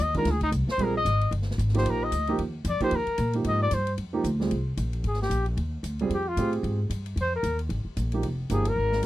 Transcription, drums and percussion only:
0.14 kick, ride
0.25 snare, ride
0.41 kick, ride
0.52 hi-hat pedal, ride
0.68 snare
0.79 ride
1.06 hi-hat pedal, ride
1.21 ride
1.32 ride
1.42 snare
1.51 snare
1.59 hi-hat pedal, ride
1.68 snare
1.74 snare, ride
1.86 ride
2.12 hi-hat pedal, ride
2.27 ride
2.39 ride
2.65 hi-hat pedal, ride
2.80 kick, ride
2.91 ride
3.07 ride
3.18 hi-hat pedal, ride
3.33 ride
3.44 ride
3.71 hi-hat pedal, ride
3.87 ride
3.98 ride
4.24 hi-hat pedal, ride
4.41 snare
4.51 ride
4.77 hi-hat pedal, ride
4.93 ride
5.04 ride
5.13 snare
5.22 snare
5.31 hi-hat pedal, ride
5.46 ride
5.57 ride
5.84 hi-hat pedal, ride
5.99 ride
6.10 ride
6.37 hi-hat pedal, ride
6.53 ride
6.64 ride
6.90 hi-hat pedal, ride
7.06 ride
7.17 ride
7.43 hi-hat pedal, ride
7.59 ride
7.70 ride
7.97 hi-hat pedal, ride
8.12 ride
8.23 ride
8.50 hi-hat pedal, ride
8.65 ride
8.92 snare
9.03 hi-hat pedal, ride

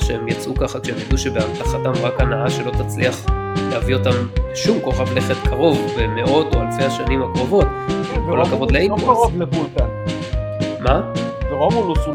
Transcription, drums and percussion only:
0.02 kick
0.29 snare
0.56 kick
0.84 snare
0.98 snare
1.11 kick
1.38 snare
1.53 snare
1.66 kick
1.94 snare
2.20 kick
2.47 snare
2.73 kick, snare
3.01 snare
3.28 kick
3.55 snare
3.69 snare
3.82 kick
4.10 snare
4.37 kick
4.65 snare
4.91 kick, snare
5.05 snare
5.18 snare
5.32 snare
5.45 kick
5.72 snare
5.86 snare
5.99 kick
6.25 snare
6.53 kick
6.79 snare
7.07 kick
7.35 snare
7.61 kick
7.88 snare
8.02 snare
8.15 kick
8.43 snare
8.69 kick
8.97 snare
9.24 kick, snare
9.52 snare
9.78 kick
10.07 snare
10.20 snare
10.33 kick
10.60 snare
10.87 kick
11.15 snare
11.41 kick
11.69 snare
11.95 kick

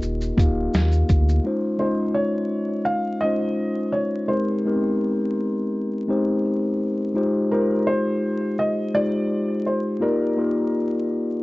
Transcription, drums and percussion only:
0.02 shaker
0.21 shaker
0.38 kick, closed hi-hat, shaker
0.74 snare, shaker
0.92 shaker
1.09 kick, closed hi-hat, shaker
1.29 shaker

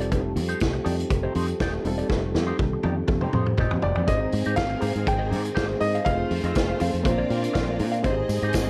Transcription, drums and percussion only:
0.01 closed hi-hat
0.12 kick, closed hi-hat
0.36 open hi-hat
0.49 closed hi-hat
0.60 kick, snare, closed hi-hat
0.86 open hi-hat
1.00 closed hi-hat
1.10 kick, closed hi-hat
1.35 open hi-hat
1.48 closed hi-hat
1.60 kick, snare, closed hi-hat
1.85 open hi-hat
1.99 closed hi-hat
2.10 kick, snare
2.35 snare
2.59 kick, high tom
2.83 high tom
3.08 kick, mid tom
3.21 mid tom
3.33 mid tom
3.46 mid tom
3.57 kick, mid tom
3.71 floor tom
3.82 floor tom
3.95 floor tom
4.08 kick, closed hi-hat
4.32 open hi-hat
4.45 closed hi-hat
4.56 kick, snare, closed hi-hat
4.81 open hi-hat
4.96 closed hi-hat
5.07 kick, closed hi-hat
5.32 open hi-hat
5.45 closed hi-hat
5.57 kick, snare, closed hi-hat
5.81 open hi-hat
5.95 closed hi-hat
6.06 kick, closed hi-hat
6.31 open hi-hat
6.44 closed hi-hat
6.55 kick, snare, closed hi-hat
6.80 open hi-hat
6.95 closed hi-hat
7.05 kick, closed hi-hat
7.30 open hi-hat
7.44 closed hi-hat
7.55 kick, snare, closed hi-hat
7.79 open hi-hat
7.94 closed hi-hat
8.04 kick, closed hi-hat
8.29 open hi-hat, tambourine
8.42 closed hi-hat
8.53 kick, snare, closed hi-hat, tambourine

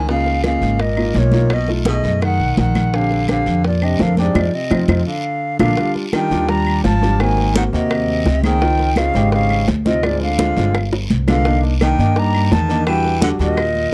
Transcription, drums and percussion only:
0.08 high bongo, high conga, long guiro
0.26 high bongo, high conga
0.44 high bongo, high conga, short guiro, claves
0.62 high bongo, high conga, short guiro
0.79 high bongo, high conga, long guiro
0.97 high conga, claves
1.14 high bongo, low bongo, high conga, short guiro
1.32 high bongo, high conga, short guiro
1.50 high bongo, high conga, long guiro, claves
1.68 high bongo, high conga
1.85 high bongo, high conga, short guiro
2.03 high bongo, high conga, short guiro
2.22 high bongo, high conga, long guiro, claves
2.40 high conga
2.57 high bongo, low bongo, high conga, short guiro
2.75 high bongo, high conga, short guiro, claves
2.93 high bongo, high conga, long guiro
3.11 high bongo, high conga
3.28 high bongo, high conga, short guiro, claves
3.46 high bongo, high conga, short guiro
3.64 high bongo, high conga, long guiro
3.82 high conga, claves
3.99 high bongo, low bongo, high conga, short guiro
4.17 high bongo, high conga, short guiro
4.35 low bongo, high conga, long guiro, claves
4.71 low bongo, high conga, long guiro, claves
4.88 low bongo, high conga, long guiro, claves
5.59 low bongo, high conga, long guiro, claves
5.77 high bongo, high conga, long guiro
5.95 high bongo, high conga
6.13 high bongo, high conga, short guiro, claves
6.31 high bongo, high conga, short guiro
6.49 high bongo, high conga, long guiro
6.67 high conga, claves
6.84 high bongo, low bongo, high conga, short guiro
7.03 high bongo, short guiro
7.20 high bongo, high conga, long guiro, claves
7.38 high bongo, high conga
7.56 high bongo, high conga, short guiro
7.73 high bongo, high conga, short guiro
7.90 high bongo, high conga, long guiro, claves
8.08 high conga
8.26 high bongo, low bongo, high conga, short guiro
8.43 high bongo, high conga, short guiro, claves
8.62 high bongo, high conga, long guiro
8.79 high bongo, high conga
8.96 high bongo, high conga, short guiro, claves
9.14 high bongo, high conga, short guiro
9.32 high bongo, high conga, long guiro
9.50 high conga, claves
9.68 high bongo, low bongo, high conga, short guiro
9.86 high bongo, high conga, short guiro
10.03 high bongo, high conga, long guiro, claves
10.21 high bongo, high conga
10.39 high bongo, high conga, short guiro
10.57 high bongo, high conga, short guiro
10.75 high bongo, high conga, long guiro, claves
10.93 low bongo, high conga
11.10 high conga, short guiro
11.28 low bongo, high conga, short guiro, claves
11.45 high bongo, high conga, long guiro
11.63 high bongo, high conga
11.81 high bongo, high conga, short guiro, claves
11.99 high bongo, high conga, short guiro
12.16 high bongo, high conga, long guiro
12.34 high conga, claves
12.52 high bongo, low bongo, high conga, short guiro
12.69 high bongo, short guiro
12.87 high bongo, high conga, long guiro, claves
13.04 high bongo, high conga
13.22 high bongo, high conga, short guiro
13.39 high bongo, high conga, short guiro
13.57 high bongo, high conga, long guiro, claves
13.75 high conga

